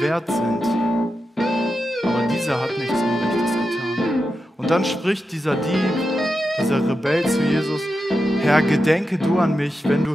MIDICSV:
0, 0, Header, 1, 3, 480
1, 0, Start_track
1, 0, Tempo, 652174
1, 1014, Time_signature, 4, 2, 24, 8
1, 7399, End_track
2, 0, Start_track
2, 0, Title_t, "Lead electric guitar"
2, 0, Program_c, 0, 29
2, 1032, Note_on_c, 0, 72, 97
2, 1466, Note_off_c, 0, 72, 0
2, 1466, Note_on_c, 0, 70, 97
2, 1644, Note_off_c, 0, 70, 0
2, 1693, Note_on_c, 0, 72, 74
2, 1829, Note_off_c, 0, 72, 0
2, 1835, Note_on_c, 0, 70, 72
2, 1980, Note_off_c, 0, 70, 0
2, 1987, Note_on_c, 0, 67, 87
2, 2136, Note_off_c, 0, 67, 0
2, 2159, Note_on_c, 0, 65, 89
2, 3078, Note_off_c, 0, 65, 0
2, 4231, Note_on_c, 0, 68, 88
2, 4378, Note_off_c, 0, 68, 0
2, 4395, Note_on_c, 0, 72, 81
2, 4540, Note_off_c, 0, 72, 0
2, 4549, Note_on_c, 0, 75, 93
2, 4852, Note_off_c, 0, 75, 0
2, 5194, Note_on_c, 0, 72, 81
2, 5340, Note_off_c, 0, 72, 0
2, 5354, Note_on_c, 0, 70, 86
2, 5500, Note_off_c, 0, 70, 0
2, 5516, Note_on_c, 0, 67, 88
2, 6439, Note_off_c, 0, 67, 0
2, 7399, End_track
3, 0, Start_track
3, 0, Title_t, "Clean electric guitar"
3, 0, Program_c, 1, 27
3, 209, Note_on_c, 1, 53, 66
3, 210, Note_on_c, 1, 56, 79
3, 210, Note_on_c, 1, 62, 85
3, 216, Note_on_c, 1, 46, 65
3, 392, Note_off_c, 1, 53, 0
3, 392, Note_off_c, 1, 56, 0
3, 392, Note_off_c, 1, 62, 0
3, 395, Note_off_c, 1, 46, 0
3, 449, Note_on_c, 1, 62, 77
3, 454, Note_on_c, 1, 56, 70
3, 458, Note_on_c, 1, 53, 68
3, 463, Note_on_c, 1, 46, 63
3, 527, Note_off_c, 1, 46, 0
3, 530, Note_off_c, 1, 53, 0
3, 532, Note_off_c, 1, 56, 0
3, 534, Note_off_c, 1, 62, 0
3, 536, Note_on_c, 1, 46, 80
3, 539, Note_on_c, 1, 53, 83
3, 541, Note_on_c, 1, 56, 80
3, 542, Note_on_c, 1, 62, 85
3, 738, Note_off_c, 1, 46, 0
3, 740, Note_off_c, 1, 53, 0
3, 741, Note_off_c, 1, 56, 0
3, 742, Note_off_c, 1, 62, 0
3, 1010, Note_on_c, 1, 46, 79
3, 1016, Note_on_c, 1, 53, 70
3, 1016, Note_on_c, 1, 56, 78
3, 1019, Note_on_c, 1, 62, 89
3, 1215, Note_off_c, 1, 46, 0
3, 1218, Note_off_c, 1, 53, 0
3, 1218, Note_off_c, 1, 56, 0
3, 1220, Note_off_c, 1, 62, 0
3, 1497, Note_on_c, 1, 53, 74
3, 1498, Note_on_c, 1, 46, 78
3, 1499, Note_on_c, 1, 56, 81
3, 1503, Note_on_c, 1, 62, 90
3, 1698, Note_off_c, 1, 53, 0
3, 1699, Note_off_c, 1, 46, 0
3, 1699, Note_off_c, 1, 56, 0
3, 1701, Note_off_c, 1, 62, 0
3, 2128, Note_on_c, 1, 62, 88
3, 2132, Note_on_c, 1, 56, 73
3, 2136, Note_on_c, 1, 53, 69
3, 2137, Note_on_c, 1, 46, 64
3, 2310, Note_off_c, 1, 62, 0
3, 2312, Note_off_c, 1, 56, 0
3, 2314, Note_off_c, 1, 53, 0
3, 2315, Note_off_c, 1, 46, 0
3, 2364, Note_on_c, 1, 62, 77
3, 2370, Note_on_c, 1, 56, 74
3, 2373, Note_on_c, 1, 46, 62
3, 2376, Note_on_c, 1, 53, 61
3, 2441, Note_off_c, 1, 46, 0
3, 2441, Note_off_c, 1, 53, 0
3, 2447, Note_off_c, 1, 56, 0
3, 2450, Note_on_c, 1, 46, 84
3, 2450, Note_on_c, 1, 53, 84
3, 2451, Note_off_c, 1, 62, 0
3, 2456, Note_on_c, 1, 56, 79
3, 2459, Note_on_c, 1, 62, 90
3, 2654, Note_off_c, 1, 46, 0
3, 2655, Note_off_c, 1, 53, 0
3, 2658, Note_off_c, 1, 56, 0
3, 2659, Note_off_c, 1, 62, 0
3, 2928, Note_on_c, 1, 41, 76
3, 2931, Note_on_c, 1, 51, 86
3, 2936, Note_on_c, 1, 57, 81
3, 2938, Note_on_c, 1, 60, 81
3, 3133, Note_off_c, 1, 41, 0
3, 3135, Note_off_c, 1, 51, 0
3, 3138, Note_off_c, 1, 57, 0
3, 3139, Note_off_c, 1, 60, 0
3, 3408, Note_on_c, 1, 41, 84
3, 3412, Note_on_c, 1, 51, 82
3, 3416, Note_on_c, 1, 60, 82
3, 3417, Note_on_c, 1, 57, 84
3, 3614, Note_off_c, 1, 41, 0
3, 3616, Note_off_c, 1, 51, 0
3, 3618, Note_off_c, 1, 57, 0
3, 3618, Note_off_c, 1, 60, 0
3, 4057, Note_on_c, 1, 60, 84
3, 4061, Note_on_c, 1, 51, 71
3, 4061, Note_on_c, 1, 57, 83
3, 4064, Note_on_c, 1, 41, 67
3, 4235, Note_off_c, 1, 60, 0
3, 4237, Note_off_c, 1, 51, 0
3, 4237, Note_off_c, 1, 57, 0
3, 4239, Note_off_c, 1, 41, 0
3, 4287, Note_on_c, 1, 60, 76
3, 4290, Note_on_c, 1, 57, 77
3, 4294, Note_on_c, 1, 51, 62
3, 4297, Note_on_c, 1, 41, 66
3, 4359, Note_off_c, 1, 41, 0
3, 4363, Note_off_c, 1, 51, 0
3, 4367, Note_on_c, 1, 41, 79
3, 4368, Note_off_c, 1, 57, 0
3, 4370, Note_off_c, 1, 60, 0
3, 4372, Note_on_c, 1, 51, 82
3, 4377, Note_on_c, 1, 57, 86
3, 4378, Note_on_c, 1, 60, 95
3, 4574, Note_off_c, 1, 41, 0
3, 4576, Note_off_c, 1, 51, 0
3, 4579, Note_off_c, 1, 57, 0
3, 4579, Note_off_c, 1, 60, 0
3, 4848, Note_on_c, 1, 48, 81
3, 4850, Note_on_c, 1, 55, 73
3, 4853, Note_on_c, 1, 64, 86
3, 4855, Note_on_c, 1, 58, 83
3, 5054, Note_off_c, 1, 48, 0
3, 5055, Note_off_c, 1, 55, 0
3, 5057, Note_off_c, 1, 64, 0
3, 5058, Note_off_c, 1, 58, 0
3, 5329, Note_on_c, 1, 48, 75
3, 5330, Note_on_c, 1, 55, 81
3, 5333, Note_on_c, 1, 58, 87
3, 5336, Note_on_c, 1, 64, 91
3, 5535, Note_off_c, 1, 48, 0
3, 5536, Note_off_c, 1, 55, 0
3, 5537, Note_off_c, 1, 58, 0
3, 5539, Note_off_c, 1, 64, 0
3, 5965, Note_on_c, 1, 64, 91
3, 5968, Note_on_c, 1, 55, 69
3, 5969, Note_on_c, 1, 58, 83
3, 5973, Note_on_c, 1, 48, 62
3, 6150, Note_off_c, 1, 64, 0
3, 6152, Note_off_c, 1, 55, 0
3, 6152, Note_off_c, 1, 58, 0
3, 6154, Note_off_c, 1, 48, 0
3, 6206, Note_on_c, 1, 64, 72
3, 6208, Note_on_c, 1, 58, 76
3, 6212, Note_on_c, 1, 48, 62
3, 6214, Note_on_c, 1, 55, 68
3, 6279, Note_off_c, 1, 48, 0
3, 6284, Note_off_c, 1, 55, 0
3, 6284, Note_off_c, 1, 58, 0
3, 6288, Note_off_c, 1, 64, 0
3, 6288, Note_on_c, 1, 48, 79
3, 6292, Note_on_c, 1, 55, 85
3, 6293, Note_on_c, 1, 58, 89
3, 6296, Note_on_c, 1, 64, 90
3, 6495, Note_off_c, 1, 48, 0
3, 6498, Note_off_c, 1, 55, 0
3, 6498, Note_off_c, 1, 58, 0
3, 6500, Note_off_c, 1, 64, 0
3, 6774, Note_on_c, 1, 48, 71
3, 6781, Note_on_c, 1, 55, 79
3, 6781, Note_on_c, 1, 58, 77
3, 6785, Note_on_c, 1, 64, 89
3, 6979, Note_off_c, 1, 48, 0
3, 6982, Note_off_c, 1, 55, 0
3, 6983, Note_off_c, 1, 58, 0
3, 6985, Note_off_c, 1, 64, 0
3, 7246, Note_on_c, 1, 48, 80
3, 7250, Note_on_c, 1, 55, 84
3, 7250, Note_on_c, 1, 58, 89
3, 7256, Note_on_c, 1, 64, 91
3, 7399, Note_off_c, 1, 48, 0
3, 7399, Note_off_c, 1, 55, 0
3, 7399, Note_off_c, 1, 58, 0
3, 7399, Note_off_c, 1, 64, 0
3, 7399, End_track
0, 0, End_of_file